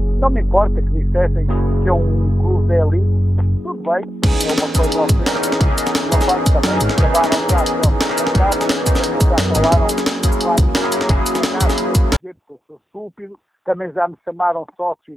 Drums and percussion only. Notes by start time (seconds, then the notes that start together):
4.23 kick, closed hi-hat, crash
4.41 closed hi-hat, cabasa
4.49 snare, cabasa
4.58 snare, closed hi-hat
4.75 kick, closed hi-hat, cabasa
4.84 cabasa
4.92 closed hi-hat
5.09 kick, closed hi-hat, cabasa
5.26 snare, closed hi-hat
5.35 snare
5.43 closed hi-hat, cabasa
5.52 snare
5.61 kick, closed hi-hat
5.78 closed hi-hat, cabasa
5.87 snare, cabasa
5.95 snare, closed hi-hat
6.12 kick, closed hi-hat, cabasa
6.21 snare, cabasa
6.29 closed hi-hat
6.46 kick, closed hi-hat, cabasa
6.63 snare, closed hi-hat
6.81 closed hi-hat, cabasa
6.89 snare
6.98 kick, closed hi-hat
7.15 closed hi-hat, cabasa
7.24 snare, cabasa
7.32 snare, closed hi-hat
7.49 kick, closed hi-hat, cabasa
7.58 cabasa
7.66 closed hi-hat
7.83 kick, closed hi-hat, cabasa
8.01 snare, closed hi-hat
8.09 snare
8.18 closed hi-hat, cabasa
8.27 snare
8.35 kick, closed hi-hat
8.52 closed hi-hat, cabasa
8.61 snare, cabasa
8.69 snare, closed hi-hat
8.86 kick, closed hi-hat, cabasa
8.95 snare, cabasa
9.04 closed hi-hat
9.21 kick, closed hi-hat, cabasa
9.38 snare, closed hi-hat
9.55 closed hi-hat, cabasa
9.64 snare
9.72 kick, closed hi-hat
9.89 closed hi-hat, cabasa
9.98 snare, cabasa
10.06 snare, closed hi-hat
10.23 kick, closed hi-hat, cabasa
10.32 cabasa
10.41 closed hi-hat
10.58 kick, closed hi-hat, cabasa
10.75 snare, closed hi-hat
10.84 snare
10.92 closed hi-hat, cabasa
11.01 snare
11.09 kick, closed hi-hat
11.26 closed hi-hat, cabasa
11.35 snare, cabasa
11.43 snare, closed hi-hat
11.61 kick, closed hi-hat, cabasa
11.70 snare, cabasa
11.78 closed hi-hat
11.95 kick, closed hi-hat, cabasa
12.12 snare, closed hi-hat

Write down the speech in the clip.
não me importa que dissessem que é um clube da elite, tudo bem, é uma coisa ofensa, eu não faço, também me chamaram já sócio de bancada, também já falaram baixinho e devagar para eu perceber porque eu sou estúpido, também já me chamaram sócio